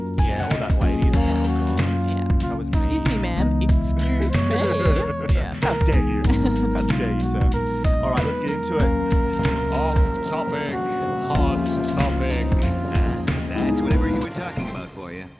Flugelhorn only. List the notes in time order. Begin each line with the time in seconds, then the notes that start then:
Already playing: A#4
0.79 G4
0.85 G#4
1.16 A#4
1.48 F#4
1.80 F4
2.43 F4
2.74 D#4
3.39 D#4
3.71 E4
4.30 C5
4.35 C#5
5.63 A#4
5.94 G#4
6.27 A#4
6.91 F4
7.23 F#4
7.54 A#4
7.85 D#5
8.17 B4
8.48 A#4
10.73 F#4
11.35 F4
12.28 D4 D#4
12.62 F4
13.56 G4
13.62 G#4
13.87 A#4
13.94 B4